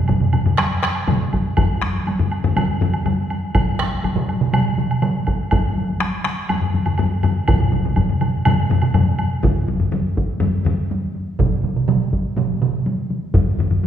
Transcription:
0.08 taiko medium
0.08 taiko low-mid medium
0.08 taiko mid medium
0.08 taiko high medium
0.08 high woodblock soft
0.21 taiko low-mid medium
0.21 taiko mid medium
0.21 taiko high soft
0.33 taiko low-mid medium
0.33 taiko mid medium
0.33 taiko high soft
0.33 high woodblock soft
0.46 taiko low-mid medium
0.46 taiko mid medium
0.46 taiko high soft
0.58 taiko rim medium
0.58 taiko high medium
0.58 high woodblock soft
0.71 taiko high soft
0.83 taiko rim medium
0.83 taiko high medium
0.95 taiko high soft
0.95 high woodblock soft
1.07 taiko low-mid loud
1.07 taiko mid loud
1.07 taiko high medium
1.07 high woodblock soft
1.21 taiko high soft
1.33 taiko medium
1.33 taiko high medium
1.33 high woodblock soft
1.57 taiko medium
1.57 taiko low-mid medium
1.57 taiko high medium
1.57 high woodblock soft
1.70 taiko high soft
1.82 taiko rim medium
1.82 taiko high medium
1.95 taiko high soft
2.07 taiko high medium
2.07 high woodblock soft
2.19 taiko low-mid medium
2.19 taiko high soft
2.31 taiko high medium
2.31 high woodblock soft
2.44 taiko low-mid loud
2.44 taiko high soft
2.56 taiko low-mid loud
2.56 taiko high medium
2.56 high woodblock medium
2.68 taiko high soft
2.81 taiko low-mid loud
2.81 taiko high medium
2.93 taiko high soft
2.93 high woodblock soft
3.05 taiko low-mid medium
3.05 taiko high medium
3.05 high woodblock soft
3.18 taiko high soft
3.30 taiko high medium
3.30 high woodblock soft
3.43 taiko high soft
3.55 taiko medium
3.55 taiko mid medium
3.55 taiko high medium
3.55 high woodblock soft
3.68 taiko high soft
3.79 taiko rim medium
3.79 taiko high medium
3.92 taiko high soft
4.04 taiko medium
4.04 taiko high medium
4.04 high woodblock soft
4.17 taiko mid loud
4.17 taiko high soft
4.29 taiko high medium
4.29 high woodblock soft
4.41 taiko mid medium
4.53 taiko mid loud
4.53 taiko high medium
4.53 high woodblock medium
4.66 taiko high soft
4.78 taiko mid medium
4.78 taiko high medium
4.91 taiko high soft
4.91 high woodblock soft
5.02 taiko mid loud
5.02 taiko high medium
5.02 high woodblock soft
5.15 taiko high soft
5.27 taiko medium
5.27 taiko high medium
5.27 high woodblock soft
5.39 taiko high soft
5.51 taiko medium
5.51 taiko high medium
5.51 high woodblock soft
5.65 taiko high soft
5.77 taiko high medium
5.89 taiko high medium
6.01 taiko rim medium
6.01 taiko high medium
6.01 high woodblock soft
6.14 taiko high soft
6.25 taiko rim medium
6.25 taiko high medium
6.25 high woodblock soft
6.38 taiko high soft
6.49 taiko low-mid medium
6.49 taiko high medium
6.49 high woodblock medium
6.61 taiko low-mid medium
6.61 taiko high soft
6.73 taiko low-mid medium
6.73 taiko high medium
6.86 taiko low-mid medium
6.86 taiko high soft
6.86 high woodblock soft
6.98 taiko low-mid medium
6.98 taiko high medium
6.98 high woodblock soft
7.11 taiko high soft
7.23 taiko low-mid medium
7.23 taiko high medium
7.23 high woodblock soft
7.48 taiko medium
7.48 taiko low-mid medium
7.48 taiko mid medium
7.48 taiko high medium
7.48 high woodblock medium
7.60 taiko low-mid medium
7.60 taiko mid medium
7.72 taiko low-mid medium
7.72 taiko mid medium
7.72 taiko high medium
7.85 taiko low-mid medium
7.85 taiko mid medium
7.96 taiko medium
7.96 taiko low-mid medium
7.96 taiko mid medium
7.96 taiko high medium
7.96 high woodblock soft
8.09 taiko low-mid medium
8.09 taiko mid medium
8.09 taiko high soft
8.21 taiko low-mid medium
8.21 taiko mid medium
8.21 taiko high medium
8.21 high woodblock soft
8.34 taiko high soft
8.45 taiko low-mid medium
8.45 taiko mid medium
8.45 taiko high medium
8.45 high woodblock medium
8.58 taiko high soft
8.70 taiko low-mid loud
8.70 taiko mid medium
8.70 taiko high medium
8.82 taiko low-mid medium
8.82 taiko mid medium
8.82 taiko high soft
8.82 high woodblock soft
8.94 taiko low-mid medium
8.94 taiko mid medium
8.94 taiko high medium
8.94 high woodblock soft
9.07 taiko high soft
9.19 taiko high medium
9.19 high woodblock soft
9.31 taiko high soft
9.43 taiko medium
9.43 taiko low-mid medium
9.43 taiko high medium
9.56 taiko high soft
9.68 taiko low-mid medium
9.68 taiko high medium
9.80 taiko low-mid medium
9.80 taiko high soft
9.92 taiko low-mid medium
9.92 taiko high medium
10.17 taiko medium
10.17 taiko high medium
10.30 taiko high soft
10.40 taiko low-mid loud
10.40 taiko high medium
10.54 taiko high soft
10.65 taiko low-mid loud
10.65 taiko high medium
10.79 taiko high soft
10.91 taiko high medium
11.03 taiko high soft
11.15 taiko high soft
11.28 taiko high soft
11.39 taiko medium
11.39 taiko mid medium
11.39 taiko high medium
11.52 taiko high soft
11.64 taiko mid medium
11.64 taiko high soft
11.76 taiko mid medium
11.89 taiko mid loud
11.89 taiko high medium
12.13 taiko medium
12.13 taiko high medium
12.26 taiko high soft
12.37 taiko mid medium
12.37 taiko high medium
12.50 taiko high soft
12.62 taiko mid loud
12.74 taiko high soft
12.86 taiko high medium
12.99 taiko high soft
13.10 taiko high medium
13.23 taiko high soft
13.34 taiko medium
13.34 taiko low-mid medium
13.34 taiko high medium
13.47 taiko high soft
13.59 taiko low-mid medium
13.59 taiko high medium
13.71 taiko low-mid medium
13.71 taiko high soft
13.83 taiko low-mid medium

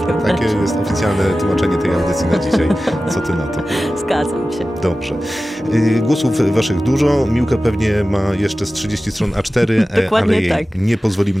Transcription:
0.00 0.86 D#2 soft
0.00 0.23 A#3 soft
0.00 0.25 A#3 soft
0.00 0.53 B3 soft
0.00 0.25 D4 soft
0.00 0.38 D4 soft
0.00 0.57 G#4 soft
0.00 0.07 A#4 soft
0.07 0.33 A#4 soft
0.23 0.33 D#2 soft
0.23 0.49 A#3 soft
0.23 0.56 A#3 soft
0.23 0.56 D4 soft
0.38 0.65 D4 soft
0.53 0.64 D#2 soft
0.53 0.71 B3 soft
0.57 0.89 A#3 soft
0.57 0.89 D4 soft
0.70 0.87 D4 soft
0.86 2.87 D#2 soft
0.86 0.97 D#2 soft
0.86 1.21 B3 soft
0.86 1.21 D#4 soft
0.91 1.89 G#4 medium
1.04 1.30 G#4 soft
1.20 1.29 D#2 soft
1.20 1.47 B3 soft
1.20 1.54 B3 soft
1.20 1.55 D#4 soft
1.36 1.63 D#4 soft
1.53 1.62 D#2 soft
1.53 1.88 B3 soft
1.53 1.70 C#4 soft
1.53 1.88 D#4 soft
1.70 1.97 D#4 soft
1.85 1.95 D#2 soft
1.85 2.13 B3 soft
1.85 2.24 C#5 medium
1.90 2.22 B3 soft
1.90 2.22 D#4 soft
2.01 2.30 G#4 soft
2.19 2.29 D#2 soft
2.19 2.48 B3 soft
2.19 2.56 D#4 soft
2.19 2.92 B4 soft
2.24 2.57 B3 soft
2.39 2.67 D#4 soft
2.56 2.64 D#2 soft
2.56 2.93 B3 soft
2.56 2.75 C#4 soft
2.56 2.93 D#4 soft
2.73 2.92 D#4 soft
2.91 2.99 D#2 soft
2.91 3.28 D#2 soft
2.91 3.30 A#3 soft
2.91 3.30 D4 soft
2.91 3.71 A#4 medium
3.10 3.41 F4 soft
3.28 3.36 D#2 soft
3.28 3.61 A#3 soft
3.28 3.70 A#3 soft
3.32 3.70 D4 soft
3.49 3.83 D4 soft
3.69 3.77 D#2 soft
3.69 4.13 A#3 soft
3.69 3.91 B3 soft
3.69 4.13 D4 soft
3.69 5.13 G#4 soft
3.90 4.26 D4 soft
4.13 4.21 D#2 soft
4.13 4.50 A#3 soft
4.13 4.60 A#3 soft
4.13 4.60 D4 soft
4.34 4.74 F4 soft
4.60 4.68 D#2 soft
4.60 5.01 A#3 soft
4.60 5.11 A#3 soft
4.60 5.12 D4 soft
4.84 5.28 D4 soft
5.11 5.21 D#2 soft
5.11 5.60 A#3 soft
5.11 5.38 B3 soft
5.11 5.61 D4 soft
5.37 5.61 D4 soft
5.59 8.85 D#2 soft
5.59 8.87 D#2 soft
5.59 8.88 F#3 soft
5.59 8.87 D#4 soft
5.59 8.88 D#4 soft
5.66 8.91 D#3 soft
5.73 8.98 A#3 soft
5.80 9.05 D#4 soft
5.88 9.13 F#4 soft
5.94 9.19 D#5 soft

